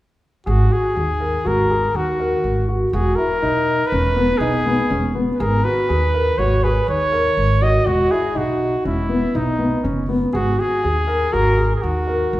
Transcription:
0.46 upright bass G#1, flugelhorn F#4, grand piano G#4
0.70 grand piano F#4, flugelhorn G#4
0.95 upright bass D#2, grand piano G#4
1.20 grand piano A#4
1.45 upright bass G#1, grand piano F#4, flugelhorn A#4
1.70 grand piano G#4
1.94 upright bass D#2, flugelhorn F#4
2.20 grand piano A#4
2.44 upright bass G#1
2.68 grand piano F#4
2.93 upright bass E1, grand piano F#4, flugelhorn G#4
3.16 grand piano E4, flugelhorn A#4
3.42 upright bass B1, grand piano D#4
3.87 flugelhorn B4
3.92 upright bass E1, grand piano C#4
4.16 grand piano B3
4.38 upright bass B1, grand piano D#4, flugelhorn G#4
4.66 grand piano B3
4.90 upright bass E1, grand piano C#4
5.15 grand piano B3
5.35 flugelhorn B4
5.40 upright bass G#1, grand piano G#4, flugelhorn A#4
5.64 grand piano F#4, flugelhorn B4
5.89 upright bass D#2, grand piano G#4
6.14 grand piano A#4
6.38 upright bass G#1, grand piano F#4, flugelhorn C#5
6.63 grand piano G#4, flugelhorn B4
6.88 upright bass D#2, flugelhorn C#5
7.12 grand piano A#4
7.37 upright bass G#1
7.62 grand piano F#4, flugelhorn D#5
7.86 upright bass E1, grand piano F#4, flugelhorn F#4
8.10 grand piano E4, flugelhorn G#4
8.35 upright bass B1, grand piano D#4, flugelhorn F#4
8.85 upright bass E1, grand piano C#4, flugelhorn E4
9.09 grand piano B3
9.35 upright bass B1, grand piano D#4, flugelhorn D#4
9.59 grand piano B3
9.83 upright bass F#1, grand piano C#4
10.09 grand piano B3
10.33 upright bass G#1, flugelhorn F#4, grand piano G#4
10.58 grand piano F#4, flugelhorn G#4
10.83 upright bass D#2, grand piano G#4
11.07 grand piano A#4
11.32 upright bass G#1, grand piano F#4, flugelhorn A#4
11.57 grand piano G#4
11.76 flugelhorn G#4
11.82 upright bass D#2, flugelhorn F#4
12.07 grand piano A#4
12.33 upright bass G#1

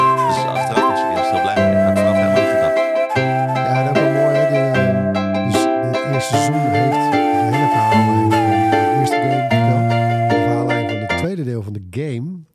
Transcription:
Already playing: nylon-string guitar C3, charango E4 G4 C5 E5 G5, quena C6
0.17 quena A5
0.36 charango E4 C5 E5 G5
0.55 charango E4 C5 G5, quena G5
0.61 quena G5 A5
0.75 nylon-string guitar C4 E4 G4, charango E4 G4 C5 E5 G5, quena A5
0.82 quena C6
0.90 quena A5
1.16 charango E4 C5 E5 G5, quena G5
1.36 charango E4 C5 G5
1.56 nylon-string guitar G2, charango E4 G4 C5 E5 G5, quena E5
1.96 charango E4 C5 E5 G5, quena E5
2.15 charango E4 C5 G5
2.36 nylon-string guitar C4 E4 G4, charango E4 G4 C5 E5 G5
2.76 charango E4 C5 E5 G5
2.95 charango E4 C5 G5
3.10 quena A5
3.15 nylon-string guitar C3, charango E4 G4 C5 E5 G5, quena G5
3.48 quena A5
3.55 charango E4 C5 E5 G5, quena G5
3.75 charango E4 C5 G5
3.95 nylon-string guitar C4 E4 G4, charango E4 G4 C5 E5 G5, quena E5
4.34 charango E4 C5 E5 G5
4.54 charango E4 C5 G5
4.74 nylon-string guitar G2, charango E4 G4 C5 E5 G5
5.15 charango E4 C5 E5 G5
5.34 charango E4 C5 G5
5.54 nylon-string guitar C4 E4 G4, charango E4 G4 C5 E5 G5
5.93 charango E4 C5 E5 G5
6.13 charango E4 C5 G5
6.33 nylon-string guitar D3, charango A4 D5 F5, quena F5
6.52 quena F5
6.74 charango A4 D5 F5
6.92 charango D5 F5, quena A5
7.12 nylon-string guitar D4 F4 A4, charango A4 D5 F5, quena G5
7.52 charango A4 D5 F5, quena A5
7.72 charango D5 F5
7.91 nylon-string guitar A2, charango A4 D5 F5
8.30 charango A4 D5 F5, quena G5
8.51 charango D5 F5
8.72 nylon-string guitar D4 F4 A4, charango A4 D5 F5
9.05 quena G5
9.10 charango A4 D5 F5, quena F5
9.31 charango D5 F5
9.50 nylon-string guitar A#2, charango A#4 D5 F5, quena F5
9.90 charango A#4 D5 F5
10.10 charango D5 F5
10.30 nylon-string guitar D4 F4 A#4, charango A#4 D5 F5
10.69 charango A#4 D5 F5
10.89 charango D5 F5
11.09 nylon-string guitar F2, charango A#4 D5 F5

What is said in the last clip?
Dus achteraf was ik juist heel blij mee. Had ik vooraf helemaal niet gedacht. Ja, en ook wel mooi. Hè? De, dus dit eerste seizoen heeft de hele verhaallijn van de eerste game verteld. De verhaallijn van het tweede deel van de game,